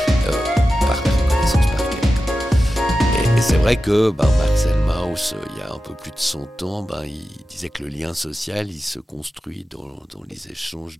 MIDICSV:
0, 0, Header, 1, 6, 480
1, 0, Start_track
1, 0, Key_signature, -4, "major"
1, 0, Tempo, 487805
1, 1518, Time_signature, 4, 2, 24, 8
1, 10319, End_track
2, 0, Start_track
2, 0, Title_t, "Flute"
2, 0, Program_c, 0, 73
2, 0, Note_on_c, 0, 75, 97
2, 119, Note_off_c, 0, 75, 0
2, 445, Note_on_c, 0, 77, 99
2, 600, Note_off_c, 0, 77, 0
2, 686, Note_on_c, 0, 82, 95
2, 840, Note_off_c, 0, 82, 0
2, 1278, Note_on_c, 0, 82, 98
2, 1442, Note_off_c, 0, 82, 0
2, 1518, Note_on_c, 0, 80, 95
2, 1682, Note_off_c, 0, 80, 0
2, 2718, Note_on_c, 0, 82, 101
2, 3392, Note_off_c, 0, 82, 0
2, 10319, End_track
3, 0, Start_track
3, 0, Title_t, "Violin section"
3, 0, Program_c, 1, 48
3, 0, Note_on_c, 1, 73, 86
3, 0, Note_on_c, 1, 85, 87
3, 3449, Note_off_c, 1, 73, 0
3, 3449, Note_off_c, 1, 85, 0
3, 10319, End_track
4, 0, Start_track
4, 0, Title_t, "Upright piano"
4, 0, Program_c, 2, 0
4, 318, Note_on_c, 2, 63, 90
4, 318, Note_on_c, 2, 66, 81
4, 318, Note_on_c, 2, 68, 83
4, 318, Note_on_c, 2, 73, 82
4, 318, Note_on_c, 2, 75, 98
4, 493, Note_off_c, 2, 63, 0
4, 493, Note_off_c, 2, 66, 0
4, 493, Note_off_c, 2, 68, 0
4, 493, Note_off_c, 2, 73, 0
4, 493, Note_off_c, 2, 75, 0
4, 798, Note_on_c, 2, 61, 86
4, 798, Note_on_c, 2, 65, 78
4, 798, Note_on_c, 2, 68, 77
4, 798, Note_on_c, 2, 72, 78
4, 798, Note_on_c, 2, 73, 94
4, 911, Note_off_c, 2, 61, 0
4, 911, Note_off_c, 2, 65, 0
4, 911, Note_off_c, 2, 68, 0
4, 911, Note_off_c, 2, 72, 0
4, 911, Note_off_c, 2, 73, 0
4, 1038, Note_on_c, 2, 73, 110
4, 1039, Note_on_c, 2, 61, 101
4, 1039, Note_on_c, 2, 65, 95
4, 1039, Note_on_c, 2, 68, 91
4, 1039, Note_on_c, 2, 72, 91
4, 1213, Note_off_c, 2, 61, 0
4, 1213, Note_off_c, 2, 65, 0
4, 1213, Note_off_c, 2, 68, 0
4, 1213, Note_off_c, 2, 72, 0
4, 1213, Note_off_c, 2, 73, 0
4, 1278, Note_on_c, 2, 61, 83
4, 1278, Note_on_c, 2, 65, 77
4, 1278, Note_on_c, 2, 68, 79
4, 1278, Note_on_c, 2, 72, 80
4, 1278, Note_on_c, 2, 73, 90
4, 1491, Note_off_c, 2, 61, 0
4, 1491, Note_off_c, 2, 65, 0
4, 1491, Note_off_c, 2, 68, 0
4, 1491, Note_off_c, 2, 72, 0
4, 1491, Note_off_c, 2, 73, 0
4, 1518, Note_on_c, 2, 61, 76
4, 1518, Note_on_c, 2, 63, 70
4, 1518, Note_on_c, 2, 70, 70
4, 1519, Note_on_c, 2, 66, 70
4, 1519, Note_on_c, 2, 73, 86
4, 1693, Note_off_c, 2, 61, 0
4, 1693, Note_off_c, 2, 63, 0
4, 1693, Note_off_c, 2, 66, 0
4, 1693, Note_off_c, 2, 70, 0
4, 1693, Note_off_c, 2, 73, 0
4, 1757, Note_on_c, 2, 61, 96
4, 1757, Note_on_c, 2, 63, 84
4, 1757, Note_on_c, 2, 73, 104
4, 1758, Note_on_c, 2, 66, 85
4, 1758, Note_on_c, 2, 70, 86
4, 1870, Note_off_c, 2, 61, 0
4, 1870, Note_off_c, 2, 63, 0
4, 1870, Note_off_c, 2, 66, 0
4, 1870, Note_off_c, 2, 73, 0
4, 1871, Note_off_c, 2, 70, 0
4, 2237, Note_on_c, 2, 61, 92
4, 2238, Note_on_c, 2, 65, 83
4, 2238, Note_on_c, 2, 68, 84
4, 2238, Note_on_c, 2, 70, 83
4, 2238, Note_on_c, 2, 73, 103
4, 2412, Note_off_c, 2, 61, 0
4, 2412, Note_off_c, 2, 65, 0
4, 2412, Note_off_c, 2, 68, 0
4, 2412, Note_off_c, 2, 70, 0
4, 2412, Note_off_c, 2, 73, 0
4, 2717, Note_on_c, 2, 61, 85
4, 2717, Note_on_c, 2, 65, 78
4, 2717, Note_on_c, 2, 68, 77
4, 2717, Note_on_c, 2, 70, 77
4, 2717, Note_on_c, 2, 73, 95
4, 2830, Note_off_c, 2, 61, 0
4, 2830, Note_off_c, 2, 65, 0
4, 2830, Note_off_c, 2, 68, 0
4, 2830, Note_off_c, 2, 70, 0
4, 2830, Note_off_c, 2, 73, 0
4, 2957, Note_on_c, 2, 61, 103
4, 2957, Note_on_c, 2, 65, 92
4, 2957, Note_on_c, 2, 68, 91
4, 2957, Note_on_c, 2, 70, 94
4, 2957, Note_on_c, 2, 73, 112
4, 3132, Note_off_c, 2, 61, 0
4, 3132, Note_off_c, 2, 65, 0
4, 3132, Note_off_c, 2, 68, 0
4, 3132, Note_off_c, 2, 70, 0
4, 3132, Note_off_c, 2, 73, 0
4, 3197, Note_on_c, 2, 61, 85
4, 3197, Note_on_c, 2, 65, 76
4, 3197, Note_on_c, 2, 68, 77
4, 3197, Note_on_c, 2, 70, 76
4, 3197, Note_on_c, 2, 73, 91
4, 3410, Note_off_c, 2, 61, 0
4, 3410, Note_off_c, 2, 65, 0
4, 3410, Note_off_c, 2, 68, 0
4, 3410, Note_off_c, 2, 70, 0
4, 3410, Note_off_c, 2, 73, 0
4, 3436, Note_on_c, 2, 63, 80
4, 3436, Note_on_c, 2, 68, 78
4, 3437, Note_on_c, 2, 60, 88
4, 3437, Note_on_c, 2, 72, 81
4, 3437, Note_on_c, 2, 75, 97
4, 3576, Note_off_c, 2, 60, 0
4, 3576, Note_off_c, 2, 63, 0
4, 3576, Note_off_c, 2, 68, 0
4, 3576, Note_off_c, 2, 72, 0
4, 3576, Note_off_c, 2, 75, 0
4, 4157, Note_on_c, 2, 60, 85
4, 4157, Note_on_c, 2, 63, 77
4, 4157, Note_on_c, 2, 68, 80
4, 4157, Note_on_c, 2, 72, 82
4, 4157, Note_on_c, 2, 75, 95
4, 8472, Note_off_c, 2, 60, 0
4, 8472, Note_off_c, 2, 63, 0
4, 8472, Note_off_c, 2, 68, 0
4, 8472, Note_off_c, 2, 72, 0
4, 8472, Note_off_c, 2, 75, 0
4, 10319, End_track
5, 0, Start_track
5, 0, Title_t, "FM bass"
5, 0, Program_c, 3, 39
5, 798, Note_on_c, 3, 37, 99
5, 878, Note_off_c, 3, 37, 0
5, 1038, Note_on_c, 3, 37, 89
5, 1329, Note_off_c, 3, 37, 0
5, 1405, Note_on_c, 3, 32, 99
5, 1476, Note_off_c, 3, 32, 0
5, 1518, Note_on_c, 3, 39, 100
5, 1597, Note_off_c, 3, 39, 0
5, 2845, Note_on_c, 3, 34, 88
5, 2916, Note_off_c, 3, 34, 0
5, 3198, Note_on_c, 3, 46, 103
5, 3354, Note_off_c, 3, 46, 0
5, 3437, Note_on_c, 3, 32, 97
5, 3577, Note_off_c, 3, 32, 0
5, 4157, Note_on_c, 3, 32, 97
5, 4838, Note_off_c, 3, 32, 0
5, 10319, End_track
6, 0, Start_track
6, 0, Title_t, "Drums"
6, 74, Note_on_c, 9, 38, 123
6, 78, Note_on_c, 9, 36, 105
6, 78, Note_on_c, 9, 51, 74
6, 80, Note_on_c, 9, 82, 50
6, 81, Note_off_c, 9, 38, 0
6, 81, Note_on_c, 9, 38, 127
6, 83, Note_on_c, 9, 42, 84
6, 176, Note_off_c, 9, 36, 0
6, 176, Note_off_c, 9, 51, 0
6, 178, Note_off_c, 9, 82, 0
6, 179, Note_off_c, 9, 38, 0
6, 182, Note_off_c, 9, 42, 0
6, 206, Note_on_c, 9, 42, 39
6, 208, Note_on_c, 9, 82, 24
6, 304, Note_off_c, 9, 42, 0
6, 306, Note_off_c, 9, 82, 0
6, 318, Note_on_c, 9, 46, 103
6, 320, Note_on_c, 9, 42, 64
6, 320, Note_on_c, 9, 82, 83
6, 417, Note_off_c, 9, 46, 0
6, 419, Note_off_c, 9, 42, 0
6, 419, Note_off_c, 9, 82, 0
6, 446, Note_on_c, 9, 42, 71
6, 448, Note_on_c, 9, 82, 36
6, 544, Note_off_c, 9, 42, 0
6, 546, Note_off_c, 9, 82, 0
6, 555, Note_on_c, 9, 42, 83
6, 558, Note_on_c, 9, 36, 119
6, 558, Note_on_c, 9, 51, 72
6, 560, Note_on_c, 9, 82, 50
6, 653, Note_off_c, 9, 42, 0
6, 656, Note_off_c, 9, 36, 0
6, 657, Note_off_c, 9, 51, 0
6, 659, Note_off_c, 9, 82, 0
6, 684, Note_on_c, 9, 38, 42
6, 686, Note_on_c, 9, 42, 39
6, 688, Note_on_c, 9, 82, 23
6, 782, Note_off_c, 9, 38, 0
6, 784, Note_off_c, 9, 42, 0
6, 786, Note_off_c, 9, 82, 0
6, 798, Note_on_c, 9, 46, 104
6, 799, Note_on_c, 9, 38, 52
6, 800, Note_on_c, 9, 42, 72
6, 800, Note_on_c, 9, 82, 85
6, 896, Note_off_c, 9, 46, 0
6, 897, Note_off_c, 9, 38, 0
6, 898, Note_off_c, 9, 82, 0
6, 899, Note_off_c, 9, 42, 0
6, 924, Note_on_c, 9, 38, 57
6, 926, Note_on_c, 9, 46, 60
6, 928, Note_on_c, 9, 82, 37
6, 1022, Note_off_c, 9, 38, 0
6, 1024, Note_off_c, 9, 46, 0
6, 1026, Note_off_c, 9, 82, 0
6, 1032, Note_on_c, 9, 38, 108
6, 1034, Note_off_c, 9, 38, 0
6, 1034, Note_on_c, 9, 38, 118
6, 1038, Note_on_c, 9, 36, 103
6, 1038, Note_on_c, 9, 42, 92
6, 1038, Note_on_c, 9, 51, 71
6, 1040, Note_on_c, 9, 82, 49
6, 1133, Note_off_c, 9, 38, 0
6, 1136, Note_off_c, 9, 36, 0
6, 1136, Note_off_c, 9, 42, 0
6, 1136, Note_off_c, 9, 51, 0
6, 1138, Note_off_c, 9, 82, 0
6, 1165, Note_on_c, 9, 42, 55
6, 1167, Note_on_c, 9, 82, 24
6, 1264, Note_off_c, 9, 42, 0
6, 1266, Note_off_c, 9, 82, 0
6, 1271, Note_on_c, 9, 42, 68
6, 1278, Note_on_c, 9, 46, 104
6, 1280, Note_on_c, 9, 38, 46
6, 1280, Note_on_c, 9, 82, 85
6, 1369, Note_off_c, 9, 42, 0
6, 1376, Note_off_c, 9, 46, 0
6, 1378, Note_off_c, 9, 82, 0
6, 1379, Note_off_c, 9, 38, 0
6, 1405, Note_on_c, 9, 42, 69
6, 1407, Note_on_c, 9, 82, 36
6, 1503, Note_off_c, 9, 42, 0
6, 1505, Note_off_c, 9, 82, 0
6, 1512, Note_on_c, 9, 42, 87
6, 1518, Note_on_c, 9, 36, 114
6, 1518, Note_on_c, 9, 51, 69
6, 1520, Note_on_c, 9, 82, 49
6, 1611, Note_off_c, 9, 42, 0
6, 1616, Note_off_c, 9, 36, 0
6, 1617, Note_off_c, 9, 51, 0
6, 1618, Note_off_c, 9, 82, 0
6, 1645, Note_on_c, 9, 42, 57
6, 1647, Note_on_c, 9, 82, 24
6, 1743, Note_off_c, 9, 42, 0
6, 1745, Note_off_c, 9, 82, 0
6, 1758, Note_on_c, 9, 46, 107
6, 1760, Note_on_c, 9, 42, 68
6, 1760, Note_on_c, 9, 82, 82
6, 1856, Note_off_c, 9, 46, 0
6, 1858, Note_off_c, 9, 82, 0
6, 1859, Note_off_c, 9, 42, 0
6, 1881, Note_on_c, 9, 38, 37
6, 1885, Note_on_c, 9, 42, 70
6, 1887, Note_on_c, 9, 82, 35
6, 1980, Note_off_c, 9, 38, 0
6, 1983, Note_off_c, 9, 42, 0
6, 1985, Note_off_c, 9, 82, 0
6, 1994, Note_on_c, 9, 38, 125
6, 1996, Note_off_c, 9, 38, 0
6, 1996, Note_on_c, 9, 38, 114
6, 1998, Note_on_c, 9, 36, 105
6, 1998, Note_on_c, 9, 51, 69
6, 2000, Note_on_c, 9, 82, 48
6, 2003, Note_on_c, 9, 42, 93
6, 2094, Note_off_c, 9, 38, 0
6, 2096, Note_off_c, 9, 36, 0
6, 2096, Note_off_c, 9, 51, 0
6, 2098, Note_off_c, 9, 82, 0
6, 2101, Note_off_c, 9, 42, 0
6, 2125, Note_on_c, 9, 42, 39
6, 2127, Note_on_c, 9, 82, 24
6, 2223, Note_off_c, 9, 42, 0
6, 2225, Note_off_c, 9, 82, 0
6, 2237, Note_on_c, 9, 46, 107
6, 2238, Note_on_c, 9, 42, 73
6, 2239, Note_on_c, 9, 82, 83
6, 2335, Note_off_c, 9, 46, 0
6, 2337, Note_off_c, 9, 42, 0
6, 2337, Note_off_c, 9, 82, 0
6, 2365, Note_on_c, 9, 38, 52
6, 2365, Note_on_c, 9, 42, 71
6, 2367, Note_on_c, 9, 82, 36
6, 2463, Note_off_c, 9, 38, 0
6, 2463, Note_off_c, 9, 42, 0
6, 2465, Note_off_c, 9, 82, 0
6, 2475, Note_on_c, 9, 42, 87
6, 2478, Note_on_c, 9, 36, 115
6, 2478, Note_on_c, 9, 51, 69
6, 2480, Note_on_c, 9, 82, 49
6, 2574, Note_off_c, 9, 42, 0
6, 2576, Note_off_c, 9, 36, 0
6, 2577, Note_off_c, 9, 51, 0
6, 2579, Note_off_c, 9, 82, 0
6, 2605, Note_on_c, 9, 42, 39
6, 2607, Note_on_c, 9, 82, 23
6, 2611, Note_off_c, 9, 42, 0
6, 2611, Note_on_c, 9, 42, 40
6, 2705, Note_off_c, 9, 82, 0
6, 2709, Note_off_c, 9, 42, 0
6, 2717, Note_on_c, 9, 42, 68
6, 2717, Note_on_c, 9, 46, 107
6, 2719, Note_on_c, 9, 82, 82
6, 2815, Note_off_c, 9, 42, 0
6, 2816, Note_off_c, 9, 46, 0
6, 2818, Note_off_c, 9, 82, 0
6, 2841, Note_on_c, 9, 38, 57
6, 2844, Note_on_c, 9, 42, 72
6, 2846, Note_on_c, 9, 82, 36
6, 2940, Note_off_c, 9, 38, 0
6, 2943, Note_off_c, 9, 42, 0
6, 2945, Note_off_c, 9, 82, 0
6, 2954, Note_on_c, 9, 38, 123
6, 2956, Note_on_c, 9, 42, 95
6, 2958, Note_off_c, 9, 38, 0
6, 2958, Note_on_c, 9, 36, 104
6, 2958, Note_on_c, 9, 38, 127
6, 2958, Note_on_c, 9, 51, 67
6, 2960, Note_on_c, 9, 82, 46
6, 3055, Note_off_c, 9, 42, 0
6, 3056, Note_off_c, 9, 36, 0
6, 3056, Note_off_c, 9, 51, 0
6, 3057, Note_off_c, 9, 38, 0
6, 3058, Note_off_c, 9, 82, 0
6, 3084, Note_on_c, 9, 42, 57
6, 3086, Note_on_c, 9, 82, 24
6, 3183, Note_off_c, 9, 42, 0
6, 3185, Note_off_c, 9, 82, 0
6, 3196, Note_on_c, 9, 42, 77
6, 3197, Note_on_c, 9, 46, 104
6, 3199, Note_on_c, 9, 82, 84
6, 3295, Note_off_c, 9, 42, 0
6, 3296, Note_off_c, 9, 46, 0
6, 3298, Note_off_c, 9, 82, 0
6, 3322, Note_on_c, 9, 38, 55
6, 3324, Note_on_c, 9, 46, 61
6, 3326, Note_on_c, 9, 82, 35
6, 3421, Note_off_c, 9, 38, 0
6, 3423, Note_off_c, 9, 46, 0
6, 3425, Note_off_c, 9, 82, 0
6, 3437, Note_on_c, 9, 36, 113
6, 3437, Note_on_c, 9, 38, 88
6, 3536, Note_off_c, 9, 36, 0
6, 3536, Note_off_c, 9, 38, 0
6, 4157, Note_on_c, 9, 36, 114
6, 4157, Note_on_c, 9, 49, 89
6, 4256, Note_off_c, 9, 36, 0
6, 4256, Note_off_c, 9, 49, 0
6, 10319, End_track
0, 0, End_of_file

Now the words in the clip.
euh, par la reconnaissance par quelqu'un. Et, c'est vrai que ben, Marcel Mauss, euh, il y a un peu plus de 100 ans, ben, il disait que le lien social, il se construit dans, les échanges